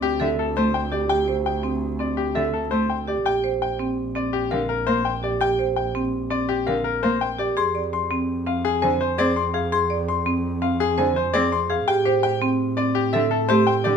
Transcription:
0.00 3.14 D2 medium
0.00 0.26 G4 medium
0.20 0.34 D3 medium
0.20 0.43 A4 medium
0.20 0.44 E5 medium
0.39 0.62 A4 medium
0.56 0.70 A3 medium
0.56 0.80 C5 medium
0.74 0.98 G5 medium
0.92 1.08 G4 medium
0.92 1.15 D5 medium
1.09 1.33 G4 medium
1.09 1.33 G5 medium
1.28 1.51 C5 soft
1.46 1.69 G5 medium
1.63 1.87 C4 medium
1.99 2.23 C4 medium
1.99 2.23 D5 soft
2.17 2.41 G4 medium
2.35 2.49 D3 medium
2.35 2.59 A4 medium
2.35 2.59 E5 medium
2.54 2.77 A4 medium
2.71 2.85 A3 medium
2.71 2.95 C5 medium
2.90 3.13 G5 soft
3.08 3.24 G4 medium
3.08 3.31 D5 soft
3.25 7.45 A#1 medium
3.25 3.49 G4 medium
3.25 3.49 G5 medium
3.44 3.67 C5 medium
3.62 3.85 G5 medium
3.79 4.03 C4 medium
4.15 4.39 C4 medium
4.15 4.39 D5 medium
4.33 4.57 G4 medium
4.51 4.65 D3 medium
4.51 4.75 A#4 medium
4.51 4.75 F5 medium
4.69 4.93 A#4 medium
4.87 5.01 A#3 medium
4.87 5.10 C5 medium
5.05 5.29 G5 soft
5.23 5.39 G4 medium
5.23 5.47 D5 medium
5.41 5.64 G4 medium
5.41 5.65 G5 medium
5.59 5.83 C5 medium
5.76 6.00 G5 medium
5.95 6.18 C4 medium
6.30 6.54 C4 medium
6.30 6.54 D5 medium
6.49 6.72 G4 medium
6.67 6.81 D3 medium
6.67 6.90 A#4 medium
6.67 6.90 F5 medium
6.84 7.08 A#4 medium
7.03 7.17 A#3 medium
7.03 7.26 C5 medium
7.21 7.44 G5 medium
7.39 7.62 G4 medium
7.39 7.62 D5 medium
7.57 11.77 F2 medium
7.57 7.80 G#4 medium
7.57 7.80 C6 medium
7.75 7.98 D5 medium
7.93 8.16 C6 medium
8.11 8.34 C4 medium
8.47 8.70 C4 medium
8.47 8.70 F5 medium
8.65 8.88 G#4 medium
8.82 8.96 D3 medium
8.82 9.06 C5 medium
8.82 9.06 G#5 medium
9.01 9.24 C5 medium
9.18 9.32 C4 medium
9.18 9.42 G#4 medium
9.18 9.42 D5 medium
9.36 9.60 C6 medium
9.54 9.71 G#4 medium
9.54 9.78 F5 medium
9.72 9.96 G#4 medium
9.72 9.96 C6 medium
9.90 10.14 D5 medium
10.08 10.32 C6 medium
10.26 10.50 C4 medium
10.62 10.86 C4 medium
10.62 10.85 F5 medium
10.80 11.04 G#4 medium
10.98 11.12 D3 medium
10.98 11.21 C5 medium
10.98 11.21 G#5 medium
11.16 11.40 C5 medium
11.34 11.47 C4 medium
11.34 11.57 G#4 medium
11.34 11.57 D5 medium
11.52 11.75 C6 medium
11.70 11.93 G#4 medium
11.70 11.93 F5 medium
11.88 13.97 A2 medium
11.88 12.11 G4 medium
11.88 12.11 G5 medium
12.05 12.29 G4 medium
12.05 12.29 C5 medium
12.23 12.47 G5 medium
12.42 12.65 C4 medium
12.77 13.01 C4 medium
12.77 13.01 D5 medium
12.95 13.19 G4 medium
13.13 13.27 D3 medium
13.13 13.37 A4 medium
13.13 13.37 E5 medium
13.31 13.55 A4 medium
13.49 13.63 A3 medium
13.49 13.73 G4 medium
13.49 13.73 C5 medium
13.67 13.91 G5 medium
13.84 13.97 D3 medium
13.84 13.97 G4 medium
13.84 13.97 D5 medium

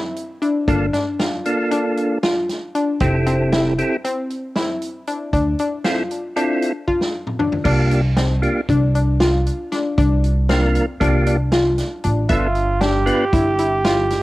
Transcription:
0.00 0.22 E4 medium
0.16 closed hi-hat soft
0.42 0.58 D4 medium
0.42 closed hi-hat soft
0.68 0.88 G1 medium
0.68 0.87 A#3 medium
0.68 0.84 D4 medium
0.68 0.86 D4 medium
0.68 0.86 F4 medium
0.68 0.86 A4 medium
0.68 kick medium
0.68 closed hi-hat medium
0.93 1.09 D4 medium
0.93 snare soft
0.93 closed hi-hat soft
1.19 1.52 F4 medium
1.19 snare medium
1.19 closed hi-hat medium
1.45 2.18 A#3 medium
1.45 2.18 D4 medium
1.45 2.18 F4 medium
1.45 2.18 A4 medium
1.45 closed hi-hat soft
1.71 2.03 D4 medium
1.71 closed hi-hat medium
1.97 closed hi-hat medium
2.23 2.55 F4 medium
2.23 snare medium
2.23 closed hi-hat medium
2.49 snare soft
2.49 closed hi-hat medium
2.75 2.91 D4 medium
2.75 closed hi-hat soft
3.00 3.80 F1 medium
3.00 3.17 C4 medium
3.00 3.73 C4 medium
3.00 3.73 E4 medium
3.00 3.73 G4 medium
3.00 3.74 A4 medium
3.00 kick loud
3.00 closed hi-hat medium
3.26 3.42 C4 medium
3.26 closed hi-hat medium
3.52 3.84 E4 medium
3.52 snare medium
3.52 closed hi-hat medium
3.78 3.97 C4 medium
3.78 3.97 E4 medium
3.78 3.97 G4 medium
3.78 3.97 A4 medium
3.78 closed hi-hat medium
4.04 4.36 C4 medium
4.04 closed hi-hat medium
4.30 closed hi-hat medium
4.56 4.88 E4 medium
4.56 snare medium
4.56 closed hi-hat medium
4.82 closed hi-hat soft
5.07 5.24 D4 medium
5.07 closed hi-hat soft
5.33 5.53 D2 medium
5.33 5.49 D4 medium
5.33 kick medium
5.33 closed hi-hat medium
5.59 5.76 D4 medium
5.59 closed hi-hat medium
5.84 6.03 C4 medium
5.84 6.03 E4 medium
5.84 6.03 F4 medium
5.84 6.17 F4 medium
5.84 6.03 A4 medium
5.84 snare medium
5.84 closed hi-hat medium
6.11 closed hi-hat medium
6.36 6.73 C4 medium
6.36 6.68 D4 medium
6.36 6.73 E4 medium
6.36 6.73 F4 medium
6.36 6.73 A4 medium
6.36 closed hi-hat medium
6.62 closed hi-hat medium
6.88 7.20 F4 medium
6.88 kick soft
7.01 snare soft
7.27 mid tom medium
7.39 7.56 D4 medium
7.39 floor tom medium
7.52 floor tom medium
7.64 8.44 C2 medium
7.64 8.01 A#3 medium
7.64 8.01 D4 medium
7.64 7.98 D4 medium
7.64 8.01 F4 medium
7.64 8.02 G4 medium
7.64 kick loud
7.64 crash medium
7.91 closed hi-hat medium
8.17 8.49 C4 medium
8.17 snare loud
8.17 closed hi-hat medium
8.42 8.61 A#3 medium
8.42 8.61 D4 medium
8.42 8.61 F4 medium
8.42 8.61 G4 medium
8.42 closed hi-hat medium
8.69 9.48 C2 medium
8.69 8.85 D4 medium
8.69 kick loud
8.69 closed hi-hat medium
8.95 9.11 D4 medium
8.95 closed hi-hat medium
9.20 9.52 F4 medium
9.20 snare medium
9.20 closed hi-hat medium
9.46 closed hi-hat soft
9.72 9.88 D4 medium
9.72 snare soft
9.72 closed hi-hat soft
9.98 10.77 C2 medium
9.98 10.30 D4 medium
9.98 kick loud
9.98 closed hi-hat medium
10.24 closed hi-hat medium
10.49 10.86 A#3 medium
10.49 10.81 C4 medium
10.49 10.86 D4 medium
10.49 10.86 F4 medium
10.49 10.86 A#4 medium
10.49 snare loud
10.49 closed hi-hat medium
10.75 closed hi-hat medium
11.00 11.80 C2 medium
11.00 11.37 A#3 medium
11.00 11.37 D4 medium
11.00 11.17 D4 medium
11.00 11.37 F4 medium
11.00 11.37 G4 medium
11.00 kick loud
11.00 closed hi-hat medium
11.26 11.43 D4 medium
11.26 closed hi-hat medium
11.52 11.84 F4 medium
11.52 snare medium
11.52 closed hi-hat medium
11.78 snare soft
11.78 closed hi-hat medium
12.04 12.24 A1 medium
12.04 12.20 D4 medium
12.04 closed hi-hat medium
12.29 13.08 G1 medium
12.29 12.48 B3 medium
12.29 12.48 D4 medium
12.29 12.48 F4 medium
12.29 12.82 F4 loud
12.29 12.48 A4 medium
12.29 12.61 E5 medium
12.29 kick loud
12.29 closed hi-hat medium
12.55 closed hi-hat medium
12.81 13.13 D4 medium
12.81 14.22 G4 loud
12.81 snare loud
12.81 closed hi-hat medium
13.06 13.25 B3 medium
13.06 13.25 D4 medium
13.06 13.25 F4 medium
13.06 13.25 B4 medium
13.06 closed hi-hat medium
13.33 14.12 G1 medium
13.33 13.49 E4 medium
13.33 kick medium
13.33 closed hi-hat medium
13.58 13.75 E4 medium
13.58 closed hi-hat medium
13.84 14.16 F4 medium
13.84 snare medium
13.84 closed hi-hat medium
14.10 snare soft
14.10 closed hi-hat medium

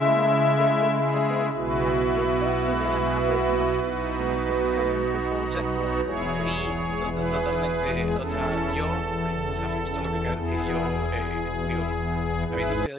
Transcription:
0.00 1.50 C#3 medium
0.00 1.50 G#3 medium
0.00 1.51 E4 medium
0.00 0.94 E5 loud
0.98 1.46 G#4 medium
1.55 3.79 B1 soft
1.55 3.79 B2 soft
1.55 3.79 B3 soft
1.55 3.79 E4 soft
1.55 3.79 F#4 soft
1.55 4.91 B4 medium
3.83 6.01 B1 soft
3.83 6.01 B2 soft
3.83 6.01 B3 soft
3.83 6.01 D#4 soft
3.83 6.00 F#4 soft
6.05 8.15 E1 medium
6.05 8.15 E2 medium
6.05 6.29 E4 medium
6.05 7.09 G#4 medium
6.05 7.09 C#5 loud
6.31 6.55 E4 medium
6.59 6.82 B3 medium
6.85 7.09 G#3 soft
7.12 7.36 B2 medium
7.12 7.38 E4 medium
7.12 7.91 G#4 medium
7.12 7.90 B4 medium
7.40 7.63 E4 medium
7.66 7.90 B3 soft
7.94 8.16 G#3 soft
7.94 8.16 G#4 medium
8.20 10.32 E1 medium
8.20 10.32 E2 medium
8.20 8.72 C#4 medium
8.20 8.46 E4 medium
8.20 10.32 A4 medium
8.48 8.71 E4 medium
8.74 8.98 C#4 medium
9.02 9.25 E3 medium
9.28 9.52 C#3 medium
9.55 9.79 E4 medium
9.83 10.07 C#4 medium
10.11 10.33 E3 medium
10.37 12.44 E1 medium
10.37 12.44 E2 medium
10.37 10.88 B3 medium
10.37 10.61 E4 medium
10.37 12.44 G#4 medium
10.63 10.86 E4 medium
10.90 11.13 B3 medium
11.15 11.39 E3 medium
11.41 11.65 B2 medium
11.68 11.92 E4 medium
11.96 12.19 B3 medium
12.22 12.44 E3 medium
12.46 12.86 G#1 medium
12.46 12.86 G#2 medium
12.46 12.72 E4 medium
12.46 12.86 G#4 medium
12.46 12.86 B4 loud
12.74 12.86 E4 medium

